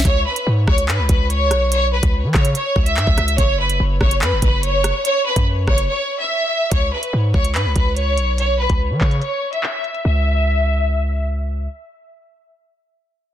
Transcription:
<<
  \new Staff \with { instrumentName = "Violin section" } { \time 4/4 \key cis \minor \tempo 4 = 144 cis''8 b'8 r8 cis''8 b'8 b'8 cis''4 | cis''8 b'8 r8 cis''8 cis''8. e''4~ e''16 | cis''8 b'8 r8 cis''8 b'8 b'8 cis''4 | cis''8 b'8 r8 cis''8 cis''8. e''4~ e''16 |
cis''8 b'8 r8 cis''8 b'8 b'8 cis''4 | cis''8 b'8 r8 cis''8 cis''8. e''4~ e''16 | e''2. r4 | r1 | }
  \new Staff \with { instrumentName = "808-style bass" } { \clef bass \time 4/4 \key cis \minor cis,8 r8 gis,8 cis,8 gis,16 cis,16 cis,4 b,,8~ | b,,8. cis,8 e16 cis8 r8 cis,8 gis,16 cis,16 cis,8 | fis,,4 fis,,8 fis,,8 fis,16 fis,,16 fis,,4~ fis,,16 r16 | r8. fis,8. fis,,8 r2 |
cis,8 r8 gis,8 cis,8 gis,16 cis,16 cis,4 b,,8~ | b,,8. cis,8 e16 cis8 r2 | cis,1 | r1 | }
  \new DrumStaff \with { instrumentName = "Drums" } \drummode { \time 4/4 <hh bd>8. hh16 r8 <bd ss>16 hh16 hc8 <hh bd>8 hh8 <hh ss>8 | hh8. <hh bd>16 r8 <hc bd ss>16 hh16 hh8 bd16 hh16 hc16 bd16 <hh ss>16 hh16 | <hh bd>8. hh16 r8 <bd ss>16 hh16 hc8 <hh bd>8 hh8 <hh ss>8 | hh8. <hh bd>16 r8 <bd ss>16 hh16 r4 r4 |
<hh bd>8. hh16 r8 bd16 hh16 hc8 <hh bd>8 hh8 hh8 | hh8. <hh bd>16 r8 <hc bd>16 hh16 hh8. hh16 hc8 hh16 hh16 | r4 r4 r4 r4 | r4 r4 r4 r4 | }
>>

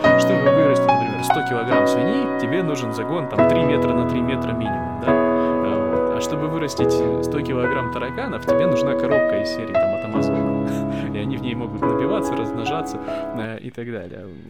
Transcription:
<<
  \new Staff \with { instrumentName = "Grand piano" } { \time 4/4 \key e \major \tempo 4 = 72 dis''8 cis''8 gis''8 fis''8 dis''2 | e''2. r4 | gis'4 b'4 cis''8. dis''8. e''8~ | e''4 r2. | }
  \new Staff \with { instrumentName = "Upright piano" } { \time 4/4 \key e \major << { r1 | r4. gis''8 e''8. cis''16 b'4 | r1 | r2 r8 gis''8 fis''8 e''8 | } \\ { <cis' dis' fis' b'>2 <cis' dis' fis' b'>2 | <b e' gis' b'>2 <b e' gis' cis''>2 | <b e' gis' b'>2 <b e' gis' cis''>2 | <cis' e' gis' b'>2 <cis' e' gis' b'>2 | } >> }
  \new Staff \with { instrumentName = "Upright piano" } { \clef bass \time 4/4 \key e \major <b, fis>1 | <e, b,>1 | <e, b,>1 | <cis, gis,>1 | }
>>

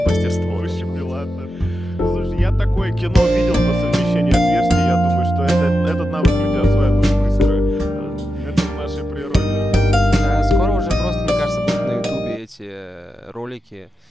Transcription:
<<
  \new Staff \with { instrumentName = "Steel-string acoustic guitar" } { \time 4/4 \key bes \major \tempo 4 = 78 a'2. r4 | c''8 d''4 f''8 f''4 c''4 | d''2. r4 | ees''8 g''16 f''16 f''4 ees''8 d''4 ees''8 | }
  \new Staff \with { instrumentName = "Upright piano" } { \time 4/4 \key bes \major <f ees' a'>4. r4 <f ees' a'>4 r8 | <bes d' c''>8 <bes d' c''>8 r8 <bes d' bes'>4. r4 | <g d' bes'>8 <g d' bes'>8 r8 <g d' bes'>4. r4 | <g ees' bes'>8 <g ees' bes'>8 r8 <g ees' g'>4. r4 | }
  \new Staff \with { instrumentName = "Upright piano" } { \clef bass \time 4/4 \key bes \major <f,, f,>1 | <bes,, bes,>1 | <g,, g,>1 | <g,, g,>1 | }
  \new Staff \with { instrumentName = "Harp" } { \time 4/4 \key bes \major r1 | <f d'>8 c'8 d'4 f4 <f c' d'>4 | <g d'>8 bes8 d'4 g4 <g bes d'>4 | <g ees'>8 bes8 ees'4 g4 <g bes ees'>4 | }
  \new Staff \with { instrumentName = "Upright bass" } { \clef bass \time 4/4 \key bes \major f,2 f,8 f,,8 g,,8 a,,8 | bes,,8 bes,,4. f,2 | g,,8 g,,4. d,2 | g,,8 g,,4. bes,,2 | }
  \new DrumStaff \with { instrumentName = "Drums" } \drummode { \time 4/4 r4 r4 r4 r4 | <cymc bd>8 hh8 <hh sn>8 <hh bd>8 hh8 hh8 <hh sn>8 hh8 | <hh bd>8 hh8 <hh sn>8 <hh bd>8 hh8 hh8 <hh sn>8 hh8 | <hh bd>8 hh8 <hh sn>8 <hh bd>8 hh8 hh8 <hh sn>8 hh8 | }
>>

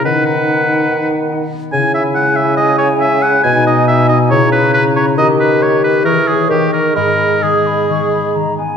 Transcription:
<<
  \new Staff \with { instrumentName = "Flute" } { \time 4/4 \key gis \minor \tempo 4 = 138 fis''2.~ fis''8 r8 | gis''1~ | gis''2 ais''2~ | ais''2 cis'''2 |
b''4 dis'''8 b''8 cis'''8 b''8 ais''8 gis''8 | }
  \new Staff \with { instrumentName = "Oboe" } { \time 4/4 \key gis \minor b'8 b'2 r4. | gis''8 e''8 fis''8 e''8 dis''8 cis''8 e''8 fis''8 | gis''8 dis''8 e''8 dis''8 cis''8 b'8 b'8 cis''8 | dis''8 b'8 cis''8 b'8 ais'8 gis'8 g'8 ais'8 |
ais'4 gis'2 r4 | }
  \new Staff \with { instrumentName = "Clarinet" } { \time 4/4 \key gis \minor dis'2.~ dis'8 r8 | e'1 | dis'2 e'2 | g'2 gis'4 ais'4 |
gis'2.~ gis'8 r8 | }
  \new Staff \with { instrumentName = "Harp" } { \time 4/4 \key gis \minor dis8 dis'8 b8 dis'4 b8 dis'8 b8 | cis8 e'8 gis8 e'8 gis8 e'8 gis8 e'8 | b,8 dis'8 b8 dis'8 cis8 e'8 cis'8 e'8 | dis8 dis'8 ais8 dis'8 e8 <gis' cis''>8 dis8 <ais' dis''>8 |
gis,8 b8 dis8 b8 dis8 b8 dis8 b8 | }
  \new Staff \with { instrumentName = "Bassoon" } { \clef bass \time 4/4 \key gis \minor dis2.~ dis8 r8 | cis1 | b,2 cis2 | dis2 e4 dis4 |
gis2.~ gis8 r8 | }
>>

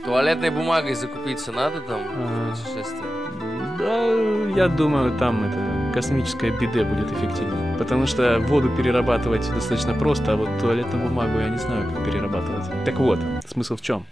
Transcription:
<<
  \new Staff \with { instrumentName = "Pipe organ" } { \time 3/4 \key c \major \tempo 4 = 80 << { g'8 a'16 b'16 d''8 a'8 b'8 g'8 | a'8 c''8 b'8 a'8 b'4 | e'4 g'4 c''8 b'16 a'16 | g'8 f'16 a'16 g'8 a'16 b'16 c''16 b'16 a'16 g'16 |
g'8 a'16 b'16 d''8 a'8 b'8 g'8 | a'8 c''8 b'8 a'8 b'4 | } \\ { b4 d'4 g'8 fis'16 e'16 | d'8 c'16 e'16 d'8 e'16 fis'16 g'16 fis'16 e'16 d'16 | c'4 b4 c'4 | d'2 c'4 |
d'4 b16 a16 b16 c'16 d'8 e'8 | fis'4 d'4 b4 | } >> }
  \new Staff \with { instrumentName = "Pipe organ" } { \clef bass \time 3/4 \key c \major r2. | r2. | <c, c>8 <d, d>16 <e, e>16 <g, g>8 <d, d>8 <e, e>8 <c, c>8 | <d, d>8 <f, f>8 <e, e>8 <d, d>8 <e, e>4 |
<b,, b,>4 <d, d>4 <g, g>8 <fis, fis>16 <e, e>16 | <d, d>8 <c, c>16 <e, e>16 <d, d>8 <e, e>16 <fis, fis>16 <g, g>16 <fis, fis>16 <e, e>16 <d, d>16 | }
>>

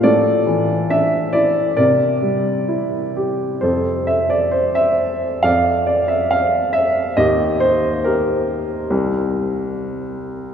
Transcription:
<<
  \new Staff \with { instrumentName = "Upright piano" } { \time 4/4 \key c \mixolydian \tempo 4 = 69 << { d''4 e''8 d''8 d''4. r8 | \key f \major c''8 e''16 d''16 c''16 e''8. f''8 d''16 e''16 f''8 e''8 | ees''8 c''8 bes'2 r4 | } \\ { a'2 bes'2 | a'2 d''2 | g'4 g'2 r4 | } >> }
  \new Staff \with { instrumentName = "Upright piano" } { \clef bass \time 4/4 \key c \mixolydian a,8 e8 d'8 e'8 c8 g8 e'8 g'8 | \key f \major f,2 f,2 | ees,2 c,2 | }
>>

